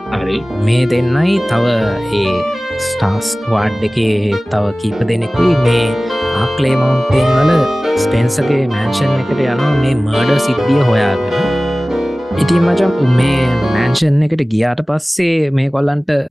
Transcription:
X:1
M:4/4
L:1/8
Q:"Swing" 1/4=138
K:Bb
V:1 name="Saxophone section"
G F4- F c2 | B2 d c2 B2 d | c2 z B A2 [_G,CEB] [A,E_Gc] | [B,FAd] [F,DAB]2 [B,FAc]3 [B,FAd]2 |
[CGAe]3 [_G,CEB]3 [G,CEB] [B,E_Gc] | [B,FAd] [F,DAB]2 [A,DFc]2 z [B,FAd]2 | [_A,E_G_c]3 [A,_DFc]3 [=G,_CEB] [A,DFc] | [B,F_A_d] [_A,_DFB]2 [B,FAc]3 [B,FAd]2 |]
V:2 name="Grand piano"
C,,2 [B,CDE] z F,,2 [G,A,DEF] z | [B,,,D,]2 [A,B,D] z F,,,2 [A,B,D] z | [F,,,A,,]2 [A,B,D] z F,,2 [_G,A,EF] z | B,,,2 [A,B,D] z F,,,2 [A,B,D] z |
A,,,2 [A,CG] z [_A,,C]2 [_A,B,C_G] z | G,,2 [G,A,B,F] z [D,,D,]2 [G,A,B,F] z | [_A,,_A,]2 [A,_C_G] z [_D,,F,]2 [C_DF] z | _G,,2 [_G,_A,B,EF] z [_D,,F,]2 [G,A,B,EF] z |]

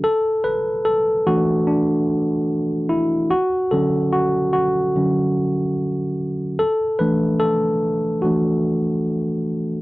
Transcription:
X:1
M:4/4
L:1/8
Q:"Swing 16ths" 1/4=73
K:Edor
V:1 name="Tine electric piano"
A B A F D3 E | F A F F4 z | A B A2 F3 z |]
V:2 name="Tine electric piano"
z3 [E,A,D]3 z2 | z [D,F,C] z2 [D,F,C] z3 | z [E,A,D] z2 [E,A,D] z3 |]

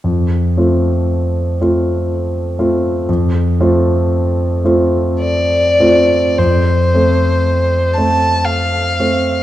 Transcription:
X:1
M:3/4
L:1/8
Q:1/4=58
K:F
V:1 name="Violin"
z6 | z4 d2 | c3 a f2 |]
V:2 name="Grand piano"
F,, [A,CF]2 [A,CF]2 [A,CF] | F,, [A,CF]2 [A,CF]2 [A,CF] | F,, [A,CA]2 [A,CA]2 [A,CA] |]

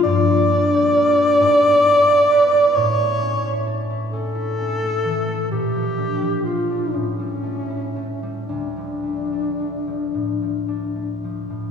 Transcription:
X:1
M:6/8
L:1/16
Q:3/8=42
K:Dm
V:1 name="Alto saxophone"
d12 | ^c4 z2 A6 | G4 F2 ^C6 | D8- D2 z2 |]
V:2 name="Harp"
[G,,B,D] B, D G B G ^G,, =B, E B, =B E | A,, A, ^C E A E C E C A, E, A, | B,, F, D F, F D A,, G, A, E A, G, | D,, F, A, D A, F, A,, F, D A, F, A,, |]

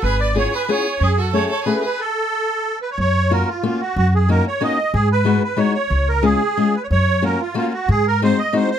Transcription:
X:1
M:3/4
L:1/16
Q:1/4=184
K:F#m
V:1 name="Accordion"
B2 d2 c2 B2 c4 | G2 A2 c2 c2 B2 B2 | A8- A2 B c | [K:F#] c4 A2 E2 E2 F2 |
F2 G2 A2 c2 d4 | G2 B4 B2 c2 c2- | c2 A2 G6 B c | c4 A2 E2 E2 F2 |
G2 A2 ^B2 d2 B2 B z |]
V:2 name="Violin"
G2 B2 G2 G2 G4 | C2 F2 A2 A2 G2 G2 | z12 | [K:F#] z12 |
z12 | z12 | z12 | z12 |
z12 |]
V:3 name="Steel-string acoustic guitar"
z4 [B,C^EG]2 z2 [B,CEG]2 z2 | z4 [A,CFG]2 z2 [A,CFG]2 z2 | z12 | [K:F#] z4 [A,CEF]2 z2 [A,CEF]2 z2 |
z4 [A,CDF]2 z2 [A,CDF]2 z2 | z4 [G,B,DF]2 z2 [G,B,DF]2 z2 | z4 [G,CEG]2 z2 [G,CEG]2 z2 | z4 [A,CEF]2 z2 [A,CEF]2 z2 |
z4 [G,^B,DF]2 z2 [G,B,DF]2 z2 |]
V:4 name="Upright bass" clef=bass
G,,,8 z4 | F,,8 z4 | z12 | [K:F#] F,,8 z4 |
F,,8 z4 | G,,8 z4 | C,,8 z4 | F,,8 z4 |
G,,8 z4 |]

